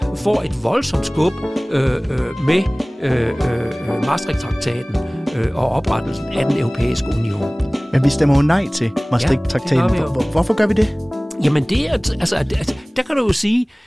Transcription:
Already playing: reed electric piano F#4 A4, string section A4 A5
0.00 fingered electric bass B1, reed electric piano C#4 D4 F#4 B4, kick, closed hi-hat
0.20 fingered electric bass B2, closed hi-hat
0.33 fingered electric bass B1, snare, closed hi-hat
0.51 kick
0.63 closed hi-hat
0.81 fingered electric bass F#1, closed hi-hat
0.94 fingered electric bass F#1, reed electric piano A3 C#4 E4 G#4, string section C#5 C#6, kick, closed hi-hat
1.13 snare
1.25 closed hi-hat
1.42 reed electric piano A3 C#4 E4 A4
1.56 snare, closed hi-hat
1.86 fingered electric bass A1, kick, open hi-hat
2.04 kick
2.18 fingered electric bass B1, string section C5 C6, kick, closed hi-hat
2.35 snare
2.47 reed electric piano A3 C4 D#4 F#4, muted fingered electric bass stroke, closed hi-hat
2.66 fingered electric bass B1, kick
2.79 snare, closed hi-hat
2.88 string section D#4 D#5
2.97 string section E4 E5
3.04 string section F#4 F#5
3.09 fingered electric bass D#2, reed electric piano A3 C4 D#4 A4, string section G4 G5, closed hi-hat
3.19 string section A4 A5
3.28 string section B4 B5
3.34 string section C5 C6
3.39 fingered electric bass E2, reed electric piano G3 B3 D4 F#4, string section D5 D6, kick, closed hi-hat
3.71 closed hi-hat
3.88 reed electric piano G3 B3 D4 F#4
4.02 glockenspiel G6, snare, closed hi-hat
4.33 fingered electric bass G2, kick, closed hi-hat
4.51 kick
4.64 closed hi-hat
4.94 fingered electric bass E2, reed electric piano G3 B3 D4 F#4, kick, closed hi-hat
5.13 fingered electric bass E3
5.26 snare, closed hi-hat
5.44 fingered electric bass E2, kick
5.57 fingered electric bass G1, open hi-hat
5.75 closed hi-hat
5.86 fingered electric bass A1, reed electric piano G3 B3 C#4 E4, string section E5 E6, kick, closed hi-hat
6.06 snare
6.18 closed hi-hat
6.35 reed electric piano G3 B3 C#4 E4
6.50 snare, closed hi-hat
6.80 fingered electric bass B1, kick, closed hi-hat
6.98 kick
7.11 kick, closed hi-hat
7.29 snare
7.41 reed electric piano G3 B3 C#4 E4, muted fingered electric bass stroke, closed hi-hat
7.60 fingered electric bass D2, kick
7.73 glockenspiel E6, snare, closed hi-hat
8.03 fingered electric bass C#2, reed electric piano G3 B3 C#4 E4, closed hi-hat
8.22 closed hi-hat
8.34 fingered electric bass D2, glockenspiel C#6, kick, closed hi-hat, shaker
8.52 snare, shaker
8.65 reed electric piano F#3 C#4 E4, closed hi-hat, shaker
8.83 shaker
8.96 reed electric piano F#4 D5, snare, closed hi-hat, shaker
9.14 muted fingered electric bass stroke, shaker
9.26 fingered electric bass F#2, reed electric piano E4 C#5, kick, closed hi-hat, shaker
9.45 kick, shaker
9.58 glockenspiel A5, closed hi-hat, shaker
9.77 muted fingered electric bass stroke, shaker
9.88 fingered electric bass D2, reed electric piano E4 C#5, kick, closed hi-hat, shaker
10.06 closed hi-hat, shaker
10.19 fingered electric bass A1, reed electric piano D4 B4, snare, closed hi-hat, shaker
10.38 kick, shaker
10.49 reed electric piano C4 A4, closed hi-hat
10.69 fingered electric bass E1, closed hi-hat, shaker
10.81 fingered electric bass F#1, reed electric piano A3 C4 E4, kick, closed hi-hat, shaker
10.99 shaker
11.11 reed electric piano G3 E4, closed hi-hat, shaker
11.30 shaker
11.42 reed electric piano A3 F#4, snare, closed hi-hat, shaker
11.61 muted fingered electric bass stroke, shaker
11.75 fingered electric bass A1, kick, closed hi-hat, shaker
11.92 kick, shaker
12.05 fingered electric bass B1, reed electric piano A3 C4 D#4, kick, closed hi-hat, shaker
12.23 muted fingered electric bass stroke, snare, shaker
12.37 fingered electric bass C2, closed hi-hat, shaker
12.54 kick, closed hi-hat, shaker
12.67 snare, closed hi-hat, shaker
12.86 shaker
12.99 open hi-hat
13.16 shaker

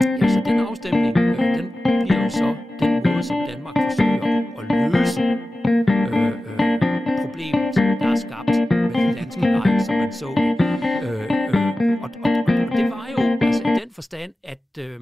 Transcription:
0.01 clean electric guitar C4
0.21 clean electric guitar G3 A#3 D4
0.45 clean electric guitar A#3 D4
0.93 clean electric guitar A#3 D4
1.15 clean electric guitar F3 A#3, muted clean electric guitar stroke
1.39 clean electric guitar A#3 C4
1.85 clean electric guitar A#3 C4
2.10 clean electric guitar G3 A#3 D4
2.34 clean electric guitar A#3 D4
2.82 clean electric guitar A#3 D4
3.05 clean electric guitar F3 C4 D4
3.30 clean electric guitar D4, muted clean electric guitar stroke
3.76 clean electric guitar C4 D4
3.99 clean electric guitar G3 A#3 D4
4.22 clean electric guitar A#3 D4
4.70 clean electric guitar A#3 D4
4.94 clean electric guitar F3 A#3 C4
5.17 clean electric guitar A#3 C4
5.65 clean electric guitar A#3, muted clean electric guitar stroke
5.88 clean electric guitar G3 A#3 D4
6.13 clean electric guitar A#3 D4
6.59 clean electric guitar A#3 D4
6.82 clean electric guitar F3 C4 D4
7.06 clean electric guitar C4 D4
7.54 clean electric guitar C4 D4
7.76 clean electric guitar G3 A#3 D4
8.01 clean electric guitar A#3 D4
8.48 clean electric guitar A#3 D4
8.71 clean electric guitar F3 A#3, muted clean electric guitar stroke
8.95 clean electric guitar A#3 C4
9.43 clean electric guitar A#3 C4
9.65 clean electric guitar G3 A#3 D4
9.89 clean electric guitar A#3 D4
10.37 clean electric guitar A#3 D4
10.59 clean electric guitar F3 C4 D4
10.82 clean electric guitar C4 D4
11.30 clean electric guitar C4 D4
11.53 clean electric guitar G3 D4, muted clean electric guitar stroke
11.77 clean electric guitar A#3, muted clean electric guitar stroke
12.25 clean electric guitar A#3 D4
12.48 clean electric guitar F3 A#3 C4
12.71 clean electric guitar A#3 C4
13.18 clean electric guitar A#3 C4
13.41 clean electric guitar A#3 D4, muted clean electric guitar stroke
13.65 clean electric guitar A#3 D4

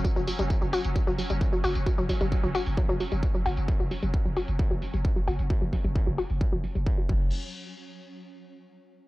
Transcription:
Already playing: synth drone F#3 C#4
0.05 synth arpeggio sound F#3, kick, closed hi-hat, tambourine
0.16 808-style bass F#1, synth arpeggio sound F#3, tambourine
0.27 synth arpeggio sound F#3, open hi-hat, tambourine
0.39 808-style bass F#1, synth arpeggio sound G3, closed hi-hat, tambourine
0.50 kick, closed hi-hat, tambourine
0.62 808-style bass F#1, synth arpeggio sound F#3, tambourine
0.73 synth arpeggio sound F#4, open hi-hat, tambourine
0.84 808-style bass F#1, closed hi-hat, tambourine
0.96 synth arpeggio sound F#3, kick, closed hi-hat, tambourine
1.07 808-style bass F#1, synth arpeggio sound F#3, tambourine
1.18 synth arpeggio sound F#3, open hi-hat, tambourine
1.30 808-style bass F#1, synth arpeggio sound G3, closed hi-hat, tambourine
1.41 kick, closed hi-hat, tambourine
1.53 synth arpeggio sound F#3, tambourine
1.64 808-style bass F#1, synth arpeggio sound F#4, open hi-hat, tambourine
1.75 808-style bass F#1, closed hi-hat, tambourine
1.86 synth arpeggio sound F#3, kick, closed hi-hat, tambourine
1.98 808-style bass F#1, synth arpeggio sound F#3, tambourine
2.09 synth arpeggio sound F#3, kick, open hi-hat, tambourine
2.21 808-style bass F#1, synth arpeggio sound G3, closed hi-hat, tambourine
2.32 kick, closed hi-hat, tambourine
2.43 808-style bass F#1, synth arpeggio sound F#3, tambourine
2.55 synth arpeggio sound F#4, open hi-hat, tambourine
2.66 808-style bass F#1, open hi-hat, tambourine
2.77 synth arpeggio sound F#3, kick, closed hi-hat, tambourine
2.89 808-style bass F#1, synth arpeggio sound F#3, tambourine
3.00 synth arpeggio sound F#3, open hi-hat, tambourine
3.12 808-style bass F#1, synth arpeggio sound G3, closed hi-hat, tambourine
3.23 kick, closed hi-hat, tambourine
3.34 synth arpeggio sound F#3, tambourine
3.46 808-style bass F#1, synth arpeggio sound F#4, open hi-hat, tambourine
3.57 808-style bass F#1, closed hi-hat, tambourine
3.68 synth arpeggio sound F#3, kick, closed hi-hat, tambourine
3.80 808-style bass F#1, synth arpeggio sound F#3, tambourine
3.91 synth arpeggio sound F#3, open hi-hat, tambourine
4.03 808-style bass F#1, synth arpeggio sound G3, closed hi-hat, tambourine
4.14 kick, closed hi-hat, tambourine
4.25 808-style bass F#1, synth arpeggio sound F#3, tambourine
4.37 synth arpeggio sound F#4, open hi-hat, tambourine
4.48 808-style bass F#1, closed hi-hat, tambourine
4.59 synth arpeggio sound F#3, kick, closed hi-hat, tambourine
4.71 808-style bass F#1, synth arpeggio sound F#3, tambourine
4.82 synth arpeggio sound F#3, open hi-hat, tambourine
4.93 808-style bass F#1, synth arpeggio sound G3, closed hi-hat, tambourine
5.05 kick, closed hi-hat, tambourine
5.16 synth arpeggio sound F#3, tambourine
5.27 808-style bass F#1, synth arpeggio sound F#4, open hi-hat, tambourine
5.39 808-style bass F#1, closed hi-hat, tambourine
5.50 synth arpeggio sound F#3, kick, closed hi-hat, tambourine
5.62 808-style bass F#1, synth arpeggio sound F#3, tambourine
5.73 synth arpeggio sound F#3, kick, open hi-hat, tambourine
5.84 808-style bass F#1, synth arpeggio sound G3, closed hi-hat, tambourine
5.96 kick, closed hi-hat, tambourine
6.07 808-style bass F#1, synth arpeggio sound F#3, tambourine
6.18 synth arpeggio sound F#4, open hi-hat, tambourine
6.30 808-style bass F#1, open hi-hat, tambourine
6.41 synth arpeggio sound F#3, kick, closed hi-hat, tambourine
6.53 808-style bass F#1, synth arpeggio sound F#3, tambourine
6.64 synth arpeggio sound F#3, open hi-hat, tambourine
6.75 808-style bass F#1, synth arpeggio sound G3, closed hi-hat, tambourine
6.87 kick, closed hi-hat, tambourine
6.98 synth arpeggio sound F#3, tambourine
7.09 808-style bass F#1, synth arpeggio sound F#3, kick, crash

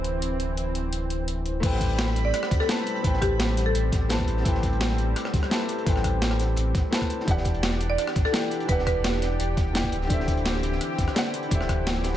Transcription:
Already playing: sub bass D1, grand piano D3 D4 E4 G4 C5, analog synth pad E3 C4
0.04 closed hi-hat
0.22 closed hi-hat
0.40 closed hi-hat
0.57 closed hi-hat
0.75 closed hi-hat
0.93 closed hi-hat
1.10 closed hi-hat
1.28 closed hi-hat
1.46 closed hi-hat
1.60 sub bass A1, analog synth pad G3 C4 B5, grand piano A3 E4 B4, kick, closed hi-hat, crash
1.65 grand piano C5 G5
1.72 snare
1.80 kick, snare, closed hi-hat
1.90 closed hi-hat
1.99 snare, closed hi-hat
2.08 snare
2.16 closed hi-hat
2.25 marimba D5
2.34 cross-stick, closed hi-hat
2.43 cross-stick, snare
2.51 sub bass D2, kick, snare, closed hi-hat
2.60 marimba A4, cross-stick, snare
2.67 grand piano A3 E4 B4 C5 A5, snare, closed hi-hat
2.87 closed hi-hat
2.96 closed hi-hat
3.01 sub bass A1, grand piano A3 E4 B4, kick, closed hi-hat
3.06 grand piano C5 G5
3.13 snare
3.22 marimba G4, kick, cross-stick, closed hi-hat
3.39 snare, closed hi-hat
3.49 snare
3.57 snare, closed hi-hat
3.66 marimba A4
3.75 sub bass A1, closed hi-hat
3.92 sub bass A1, kick, snare, closed hi-hat
4.09 grand piano A3 E4 B4 C5 A5, snare, closed hi-hat
4.19 kick
4.28 sub bass A1, closed hi-hat
4.37 snare
4.42 sub bass A1, grand piano A3 E4 B4, kick, closed hi-hat
4.47 grand piano C5 G5
4.54 snare
4.63 kick, snare, closed hi-hat
4.73 closed hi-hat
4.81 snare, closed hi-hat
4.90 snare
4.98 closed hi-hat
5.16 cross-stick, closed hi-hat
5.25 cross-stick, snare
5.34 sub bass D2, kick, snare, closed hi-hat
5.43 cross-stick, snare
5.50 grand piano A3 E4 B4 C5 A5, snare, closed hi-hat
5.68 closed hi-hat
5.78 closed hi-hat
5.84 sub bass A1, grand piano A3 E4 B4, kick, closed hi-hat
5.88 grand piano C5 G5
5.96 cross-stick, snare
6.04 kick, cross-stick, closed hi-hat
6.22 snare, closed hi-hat
6.31 cross-stick, snare
6.40 snare, closed hi-hat
6.56 sub bass A1, closed hi-hat
6.75 sub bass A1, kick, snare, closed hi-hat
6.91 grand piano A3 E4 B4 C5 A5, snare, closed hi-hat
7.01 kick, cross-stick
7.10 closed hi-hat
7.20 snare
7.25 sub bass E1, grand piano E3 E4 G4, analog synth pad D4 G4, kick, closed hi-hat
7.29 grand piano D5 F#5
7.37 snare
7.45 kick, snare, closed hi-hat
7.54 closed hi-hat
7.63 snare, closed hi-hat
7.72 snare
7.80 closed hi-hat
7.90 marimba D5
7.98 cross-stick, closed hi-hat
8.07 cross-stick, snare
8.15 sub bass A1, kick, snare, closed hi-hat
8.25 marimba A4, cross-stick, snare
8.32 grand piano E3 E4 G4 D5 G5, snare, closed hi-hat
8.51 closed hi-hat
8.60 closed hi-hat
8.66 sub bass E1, grand piano E3 E4 G4, marimba B4, kick, closed hi-hat
8.70 grand piano D5 F#5
8.79 snare
8.87 marimba B4, kick, cross-stick, closed hi-hat
9.04 snare, closed hi-hat
9.14 snare
9.22 snare, closed hi-hat
9.40 sub bass E1, closed hi-hat
9.57 sub bass E1, kick, snare, closed hi-hat
9.73 grand piano E3 E4 G4 D5 G5, snare, closed hi-hat
9.84 kick
9.92 sub bass D1, analog synth pad E3 C4, closed hi-hat
10.02 snare
10.07 sub bass D1, grand piano D3 D4 G4, kick, closed hi-hat
10.12 grand piano C5 E5
10.20 snare
10.28 kick, snare, closed hi-hat
10.37 closed hi-hat
10.46 snare, closed hi-hat
10.54 snare
10.63 closed hi-hat
10.72 snare
10.81 cross-stick, closed hi-hat
10.98 sub bass G1, kick, snare, closed hi-hat
11.08 cross-stick, snare
11.15 grand piano D3 D4 G4 C5 F#5, snare, closed hi-hat
11.34 closed hi-hat
11.43 closed hi-hat
11.49 sub bass D1, grand piano D3 D4 G4, kick, closed hi-hat
11.53 grand piano C5 E5
11.60 cross-stick, snare
11.69 kick, cross-stick, closed hi-hat
11.87 snare, closed hi-hat
11.96 snare
12.04 snare, closed hi-hat
12.13 snare

